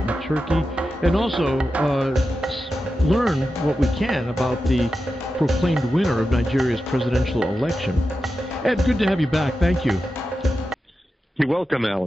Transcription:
0.08 cowbell, djembe slap
0.10 djembe slap, djembe tone
0.36 djembe slap
0.50 bombo low, cowbell, djembe slap, djembe tone, djembe bass
0.64 djembe slap, djembe tone
0.77 bombo rim, cowbell, djembe tone
0.91 bombo rim, djembe slap
1.05 bombo rim, bombo low, cowbell, djembe tone, djembe bass
1.18 bombo rim, cowbell, djembe tone
1.32 djembe slap, djembe tone
1.46 cowbell, djembe slap, djembe tone
1.60 bombo rim, bombo low
1.74 cowbell, djembe slap, djembe bass
1.88 bombo rim, djembe slap
2.01 cowbell, djembe slap
2.16 bombo low, cowbell, djembe bass, shekere
2.30 djembe slap, djembe tone
2.43 bombo rim, cowbell, shekere
2.57 djembe slap
2.72 bombo rim, cowbell, djembe slap, shekere
2.86 cowbell, djembe tone
2.99 bombo low, djembe bass, shekere
3.13 bombo rim, cowbell, djembe slap, shekere
3.27 bombo rim, djembe slap, shekere
3.41 bombo rim, cowbell, djembe tone
3.55 djembe slap, shekere
3.69 cowbell
3.82 bombo low, cowbell, djembe bass, shekere
3.97 djembe slap, djembe tone
4.09 bombo rim, cowbell, shekere
4.23 djembe slap
4.37 bombo rim, cowbell, djembe slap, shekere
4.50 cowbell, djembe tone
4.64 bombo low, djembe bass, shekere
4.78 bombo rim, cowbell, djembe slap, shekere
4.93 bombo rim, djembe slap, shekere
5.07 bombo rim, cowbell, djembe tone
5.20 djembe slap, shekere
5.35 cowbell
5.48 bombo low, cowbell, djembe bass, shekere
5.63 djembe slap, djembe tone
5.76 bombo rim, cowbell, shekere
5.90 djembe slap
6.04 bombo rim, cowbell, djembe slap, shekere
6.18 cowbell, djembe tone
6.31 bombo low, djembe bass, shekere
6.45 bombo rim, cowbell, djembe slap, shekere
6.58 bombo rim, djembe slap, shekere
6.73 bombo rim, cowbell, djembe tone
6.86 djembe slap, shekere
7.01 cowbell
7.13 bombo low, cowbell, djembe slap, djembe bass, shekere
7.28 djembe slap, djembe tone
7.42 bombo rim, cowbell, djembe slap
7.56 djembe slap
7.69 bombo rim, cowbell, djembe slap, shekere
7.83 cowbell, djembe slap, djembe tone
7.96 bombo low, djembe bass
8.10 cowbell, djembe slap
8.24 bombo rim, djembe slap, shekere
8.38 cowbell, djembe tone, shekere
8.51 bombo rim, djembe slap, shekere
8.66 cowbell
8.78 bombo low, cowbell, djembe bass, shekere
8.92 djembe slap, djembe tone
9.07 bombo rim, cowbell
9.20 djembe slap
9.34 bombo rim, djembe slap, shekere
9.48 cowbell, djembe tone
9.61 bombo low, djembe bass, shekere
9.74 bombo rim, cowbell, djembe slap, shekere
9.89 bombo rim, djembe slap, shekere
10.01 bombo rim, cowbell, djembe tone
10.16 djembe slap, shekere
10.32 cowbell
10.44 bombo low, cowbell, djembe bass, shekere
10.58 djembe slap, djembe tone

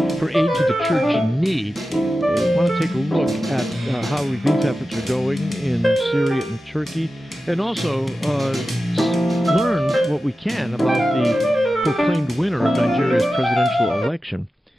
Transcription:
0.08 C2, ride
0.34 D5
0.48 B4
0.54 A1, hi-hat pedal, ride
0.58 C5
0.69 A4
0.80 E4
0.85 ride
0.93 C4
1.00 A#1 D4
1.14 A3
1.45 C2, hi-hat pedal, ride
1.76 snare, ride
1.90 E2 D3 G3 C4 E4, ride
2.21 D5, kick
2.35 F2, snare, hi-hat pedal, ride
2.40 C5
2.66 A4, kick, ride
2.81 G2, ride
3.11 D3 G3 C4 E4
3.26 A2, snare, hi-hat pedal
3.42 snare
3.57 snare
3.71 A#2, kick, crash
4.01 muted upright bass stroke, snare
4.16 G2, hi-hat pedal, ride
4.46 D3 G3 C4 E4, ride
4.61 A2, ride
4.76 F2
4.91 D2, snare, ride
5.05 G2, hi-hat pedal, ride
5.37 ride
5.50 F2, ride
5.84 C5
5.95 E2, hi-hat pedal, ride
6.00 A#4
6.26 ride
6.30 G4
6.41 D2, ride
6.86 C#2, hi-hat pedal, ride
7.31 C2, ride
7.76 A#1, snare, hi-hat pedal, ride
8.07 kick, ride
8.22 A1, ride
8.38 snare
8.53 snare, ride
8.68 A#1, hi-hat pedal, ride
8.98 F3 A#3 E4 G4, snare, ride
9.13 C2, ride
9.29 snare
9.43 snare
9.48 E5
9.58 D2, hi-hat pedal, ride
9.64 D5
9.89 snare, ride
9.94 C5
10.04 E2, ride
10.49 A2, snare, hi-hat pedal, ride
10.79 D3 G3 C4 E4, kick, ride
10.89 G5
10.94 A#2, ride
10.99 F5
11.10 E5
11.20 D5, muted upright bass stroke
11.25 snare, ride
11.32 C5
11.39 A2, hi-hat pedal, ride
11.44 D5
11.54 C5
11.65 A#4
11.75 A4
11.84 F2 G4, ride
11.99 D4
12.15 ride
12.29 E2, hi-hat pedal, ride
12.60 C3 F3 A#3 D4
12.66 E5
12.74 D2 D5, ride
12.88 A#1 F4
12.98 A4
13.05 A1
13.11 C5
13.19 C2 D5, hi-hat pedal, ride
13.32 E5
13.44 G5
13.56 F5
13.65 A#1 E5, ride
13.75 F5
13.84 E5
13.90 D5
14.03 A#4

